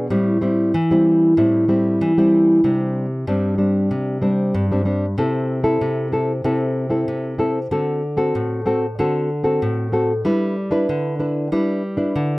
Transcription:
0.10 0.71 A2 medium
0.10 0.37 G3 medium
0.10 0.38 C4 medium
0.10 0.38 E4 medium
0.41 0.72 G3 medium
0.41 0.72 C4 medium
0.41 0.72 E4 medium
0.74 1.34 E3 medium
0.91 1.33 G3 medium
0.91 1.33 C4 medium
0.91 1.33 E4 medium
1.37 1.98 A2 medium
1.37 1.64 G3 medium
1.37 1.64 C4 medium
1.37 1.65 E4 medium
1.68 2.11 G3 medium
1.68 2.11 C4 medium
1.68 2.12 E4 medium
2.01 2.61 E3 medium
2.18 2.60 G3 medium
2.18 2.60 C4 medium
2.18 2.60 E4 medium
2.64 3.24 C3 medium
2.64 3.05 G3 medium
2.64 3.05 C4 medium
2.64 3.06 D4 medium
3.27 3.88 G2 medium
3.27 3.54 G3 medium
3.27 3.54 C4 medium
3.27 3.55 D4 medium
3.58 4.17 G3 soft
3.58 4.17 C4 soft
3.58 4.17 D4 medium
3.91 4.51 C3 medium
4.22 4.65 G3 medium
4.22 4.65 C4 medium
4.22 4.65 D4 medium
4.54 5.15 G2 medium
4.72 4.82 G3 medium
4.72 4.82 C4 medium
4.72 4.82 D4 medium
4.85 5.04 G3 medium
4.85 5.05 C4 medium
4.85 5.05 D4 medium
5.18 5.78 C3 medium
5.18 5.61 C4 soft
5.18 5.61 E4 soft
5.18 5.61 A4 medium
5.63 6.07 C4 medium
5.63 6.07 E4 medium
5.63 6.07 A4 medium
5.81 6.42 C3 medium
6.12 6.31 C4 medium
6.12 6.32 E4 medium
6.12 6.32 A4 medium
6.44 7.05 C3 medium
6.44 6.87 C4 medium
6.44 6.87 E4 soft
6.44 6.88 A4 medium
6.90 7.34 C4 soft
6.90 7.34 E4 medium
6.90 7.34 A4 medium
7.08 7.68 C3 medium
7.38 7.58 C4 medium
7.38 7.58 E4 medium
7.38 7.58 A4 medium
7.71 8.32 D3 medium
7.71 8.01 C4 medium
7.71 8.01 F#4 soft
7.71 8.02 A4 medium
8.17 8.61 C4 medium
8.17 8.61 F#4 medium
8.17 8.61 A4 medium
8.35 8.95 A2 medium
8.66 8.85 C4 medium
8.66 8.85 F#4 medium
8.66 8.85 A4 medium
8.99 9.59 D3 medium
8.99 9.29 C4 soft
8.99 9.29 F#4 soft
8.99 9.29 A4 medium
9.44 9.87 C4 medium
9.44 9.88 F#4 medium
9.44 9.88 A4 medium
9.62 10.22 A2 medium
9.92 10.12 C4 medium
9.92 10.12 F#4 medium
9.92 10.12 A4 medium
10.25 10.85 G3 medium
10.25 10.55 D4 medium
10.25 10.55 E4 medium
10.25 10.55 B4 medium
10.71 11.14 D4 medium
10.71 11.15 E4 medium
10.71 11.15 B4 medium
10.89 11.49 D3 medium
11.19 11.47 D4 medium
11.19 11.47 E4 soft
11.19 11.47 B4 medium
11.52 12.12 G3 medium
11.52 11.82 D4 soft
11.52 11.82 E4 soft
11.52 11.82 B4 medium
11.97 12.38 D4 medium
11.97 12.38 E4 medium
11.97 12.38 B4 medium
12.16 12.38 D3 medium

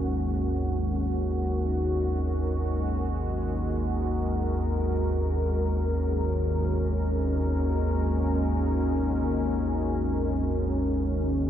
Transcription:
0.00 11.50 G#1 medium
0.00 11.50 D#2 medium
0.00 2.19 G#3 medium
0.00 2.21 C#4 medium
0.00 11.50 F#4 medium
0.00 2.20 A#4 medium
2.21 11.50 G#3 medium
3.07 11.50 A#4 medium
4.11 11.50 C#4 medium

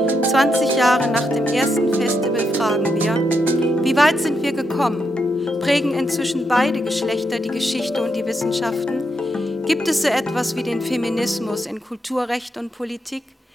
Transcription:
0.00 0.24 B4 medium
0.00 0.23 C5 medium
0.00 0.24 C5 medium
0.00 0.39 E5 medium
0.08 0.39 C4 medium
0.08 maracas medium
0.23 0.54 C4 medium
0.23 0.69 G5 medium
0.23 maracas medium
0.39 0.84 C5 medium
0.39 0.85 E5 medium
0.54 0.85 C5 medium
0.54 maracas medium
0.69 1.00 G4 medium
0.69 maracas medium
0.85 1.31 C5 medium
0.85 1.16 F5 medium
1.00 1.31 D3 medium
1.00 1.45 D4 medium
1.00 maracas soft
1.15 1.46 D3 medium
1.15 maracas medium
1.31 1.77 D4 medium
1.31 1.77 A4 medium
1.46 1.77 D4 medium
1.46 maracas medium
1.61 1.93 A3 medium
1.61 2.08 E4 medium
1.61 2.08 F4 medium
1.61 maracas medium
1.77 2.08 F4 medium
1.77 2.23 A4 medium
1.93 2.23 G3 medium
1.93 maracas soft
2.08 2.39 G3 medium
2.08 2.54 D5 medium
2.08 maracas medium
2.23 2.68 G4 medium
2.23 2.69 B4 medium
2.39 2.70 G4 medium
2.39 maracas medium
2.54 2.85 D4 medium
2.54 maracas medium
2.70 3.16 G4 medium
2.70 3.00 C5 medium
2.85 3.16 E3 medium
2.85 3.30 E4 medium
2.85 maracas medium
3.01 3.31 E3 loud
3.01 maracas medium
3.16 3.62 E4 medium
3.16 3.62 B4 medium
3.31 3.62 E4 medium
3.31 maracas medium
3.46 3.78 B3 medium
3.46 3.93 F4 medium
3.46 3.93 G4 medium
3.46 maracas medium
3.62 3.93 G4 medium
3.62 4.09 B4 medium
3.78 4.08 G3 medium
4.09 4.55 A4 soft
4.25 4.55 G4 medium
4.70 5.01 F3 medium
4.70 4.99 A4 medium
5.00 5.47 A4 medium
5.17 5.48 F4 medium
5.47 5.78 C5 medium
5.63 5.94 E3 medium
5.93 6.40 F4 medium
6.09 6.40 E4 medium
6.56 6.87 A3 medium
6.56 6.85 C5 medium
6.87 7.33 C5 medium
7.02 7.33 A4 medium
7.49 7.80 C4 medium
7.79 8.26 D5 soft
7.95 8.26 C5 medium
8.41 8.72 D3 medium
8.41 8.71 F4 medium
8.72 9.18 F4 medium
8.88 9.19 D4 medium
9.19 9.49 A4 medium
9.34 9.65 G3 medium
9.64 10.11 A4 medium
9.80 10.11 G4 medium
10.26 10.57 E3 medium
10.26 10.56 G4 medium
10.57 11.03 G4 medium
10.72 11.03 E4 medium
11.03 11.34 B4 medium
11.18 11.49 G3 medium
11.50 11.66 A4 medium

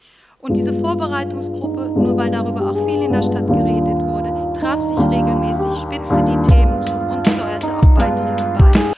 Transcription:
0.48 1.73 G2 medium
0.48 1.73 G#3 medium
0.48 1.73 B3 medium
0.48 1.74 D4 soft
0.48 1.58 F4 medium
0.48 1.74 F4 medium
1.64 1.96 D#4 medium
1.96 2.92 G2 medium
1.96 2.92 G#3 medium
1.96 2.93 B3 medium
1.96 2.93 D4 medium
1.96 2.93 F4 medium
2.01 2.56 F4 medium
2.60 2.73 G4 medium
2.75 3.08 G#4 medium
3.10 3.42 G2 medium
3.10 3.43 G#3 medium
3.10 3.43 B3 medium
3.10 3.43 D4 medium
3.10 3.44 F4 medium
3.48 4.73 D#2 medium
3.48 4.73 G3 soft
3.48 4.73 A#3 medium
3.48 4.74 D4 medium
3.48 4.58 F4 medium
3.48 4.74 F4 medium
4.62 4.95 D#4 medium
4.97 5.93 D#2 medium
4.97 5.93 G3 medium
4.97 5.93 A#3 medium
4.97 5.94 D4 medium
4.97 5.55 F4 medium
4.97 5.94 G4 medium
5.59 5.73 G4 medium
6.10 6.42 D#2 medium
6.10 6.43 G3 medium
6.10 6.43 A#3 medium
6.10 6.43 D4 medium
6.10 6.44 F4 medium
6.47 7.72 G2 medium
6.47 7.73 G#3 soft
6.47 6.56 A#3 soft
6.47 7.73 D4 medium
6.47 7.58 F4 medium
6.47 7.74 F4 medium
6.47 kick loud
6.47 closed hi-hat medium
6.55 7.76 B3 soft
6.87 closed hi-hat medium
7.25 snare medium
7.25 closed hi-hat medium
7.61 7.96 D#4 medium
7.61 closed hi-hat medium
7.83 kick medium
7.97 8.93 G2 medium
7.97 8.93 G#3 medium
7.97 8.93 B3 medium
7.97 8.93 D4 medium
7.97 8.93 F4 medium
7.97 8.55 F4 medium
7.97 closed hi-hat medium
8.38 closed hi-hat medium
8.60 8.73 G4 medium
8.60 kick medium
8.73 8.93 G#4 medium
8.73 snare loud
8.73 closed hi-hat medium

